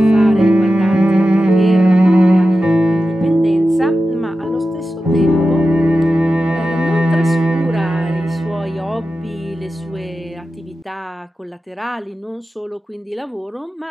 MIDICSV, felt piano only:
0, 0, Header, 1, 2, 480
1, 0, Start_track
1, 0, Key_signature, 1, "minor"
1, 0, Tempo, 1088929
1, 170, Time_signature, 4, 2, 24, 8
1, 652, Tempo, 1162791
1, 1612, Tempo, 1242236
1, 4324, End_track
2, 0, Start_track
2, 0, Title_t, "Felt piano"
2, 0, Program_c, 0, 0
2, 0, Control_c, 0, 64, 127
2, 0, Note_on_c, 0, 43, 74
2, 0, Note_on_c, 0, 50, 62
2, 0, Note_on_c, 0, 57, 62
2, 0, Note_on_c, 0, 67, 68
2, 75, Note_off_c, 0, 57, 0
2, 152, Note_off_c, 0, 43, 0
2, 168, Note_on_c, 0, 45, 75
2, 169, Note_off_c, 0, 67, 0
2, 178, Control_c, 0, 64, 0
2, 180, Note_off_c, 0, 50, 0
2, 261, Control_c, 0, 64, 127
2, 409, Note_on_c, 0, 52, 59
2, 651, Note_on_c, 0, 57, 63
2, 791, Note_off_c, 0, 52, 0
2, 889, Note_on_c, 0, 64, 67
2, 1026, Note_off_c, 0, 57, 0
2, 1105, Note_off_c, 0, 45, 0
2, 1126, Note_on_c, 0, 45, 64
2, 1269, Note_off_c, 0, 64, 0
2, 1366, Note_on_c, 0, 52, 53
2, 1614, Note_on_c, 0, 57, 53
2, 1755, Note_off_c, 0, 52, 0
2, 1852, Note_on_c, 0, 64, 57
2, 1999, Note_off_c, 0, 57, 0
2, 2081, Note_off_c, 0, 45, 0
2, 2095, Note_off_c, 0, 64, 0
2, 2095, Note_on_c, 0, 40, 63
2, 2104, Control_c, 0, 64, 0
2, 2121, Note_on_c, 0, 52, 61
2, 2149, Note_on_c, 0, 55, 65
2, 2171, Control_c, 0, 64, 127
2, 2176, Note_on_c, 0, 62, 59
2, 2203, Note_on_c, 0, 64, 60
2, 2230, Note_on_c, 0, 74, 58
2, 3977, Note_off_c, 0, 40, 0
2, 4003, Note_off_c, 0, 52, 0
2, 4031, Note_off_c, 0, 55, 0
2, 4059, Note_off_c, 0, 62, 0
2, 4085, Note_off_c, 0, 64, 0
2, 4113, Note_off_c, 0, 74, 0
2, 4324, End_track
0, 0, End_of_file